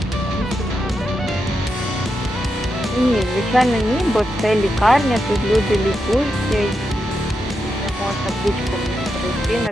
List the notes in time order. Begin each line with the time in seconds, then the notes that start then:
Already playing: B1 F#2 B2 D3 F#3 B3 F#4
0.02 kick
0.11 B0 B1 F#2 B2 F#3 D4 D5, kick, crash
0.31 B0 B1 F#2
0.42 B4
0.50 B0 B1 F#2 A4, snare, crash
0.60 F#4
0.69 B0 B1 F#2 B2 F#3 D4 E4
0.77 G4
0.89 B0 B1 F#2 F#4, kick, snare
0.98 B4
1.06 B0 B1 F#2 D5
1.19 F#5
1.27 F1 F2 C3 F3 F4 F5, mid tom
1.47 F#1 F#2 C#3 F#3 F#4, floor tom
1.67 B0 B1 F#2 B2 B3 D4 F#4, kick, crash
1.71 D3
1.87 B0 B1 F#2 B2
2.06 B1 F#2 B2 F#4 A4, snare, open hi-hat
2.25 B0 B1 F#2 B2, kick
2.35 F#4 B4
2.44 B0 B1 F#2 B2, kick, open hi-hat
2.64 A1 B1 F#2 B2, kick
2.73 C5 E5
2.82 B0 B1 F#2 B2 B4 D5, snare, open hi-hat
3.02 B0 B1 F#2 B2
3.12 A4 C5
3.20 A1 A2 E3 A3 C4 A4, kick, open hi-hat
3.42 A1 A2 E3 A3
3.50 G4 B4
3.61 A1 A2 E3 A3, snare, open hi-hat
3.79 A1 A2 E3 A3 E4 A4, kick
3.99 A1 A2 E3 A3, kick, open hi-hat
4.18 G1 A2 E3 A3, kick
4.38 A1 A2 E3 A3, snare, open hi-hat
4.58 F#1 A2 E3 A3
4.77 G1 G2 D3 G3 B3 D4 G4, kick, open hi-hat
4.97 G1 G2 D3 G3, snare
5.16 G2 D3 G3 D4 A4, snare, open hi-hat
5.35 C1 G2 D3 G3, kick
5.44 B4
5.48 F#4
5.55 D1 D2 A2 D3 A3 F#4, kick, open hi-hat
5.74 C1 D2 A2 D3, kick
5.84 C5 E5
5.93 D1 D2 A2 D3 G4 D5, snare, open hi-hat
6.13 C1 C2 G2 C3 E3 C4 G4, kick
6.22 G4 C5
6.33 C1 C2 G2 C3, open hi-hat
6.52 C1 C2 G2 C3, kick, snare
6.60 G4 B4
6.71 C2 G2 C3, snare, open hi-hat
6.89 D1 D2 A2 D3 A3 F#4 A4, kick
7.10 D1 D2 A2 D3, open hi-hat
7.29 C1 D2 A2 D3, kick
7.47 D1 D2 A2 D3, snare, open hi-hat
7.68 C1 D2 A2 D3
7.88 B0 B1 F#2 B2 B3 D4 F#4, kick, crash
8.07 B0 B1 F#2 B2, snare
8.27 B1 F#2 B2 F#4 A4, snare, open hi-hat
8.47 B0 B1 F#2 B2, kick
8.58 F#4 B4
8.66 B0 B1 F#2 B2, kick, open hi-hat
8.86 A1 B1 F#2 B2, kick
8.96 C5 E5
9.06 B0 B1 F#2 B2 B4 D5, snare, open hi-hat
9.25 D1 B1 F#2 B2
9.36 A4 C5
9.44 A1 A2 E3 A3 C4 A4, kick, open hi-hat
9.63 A2 E3 A3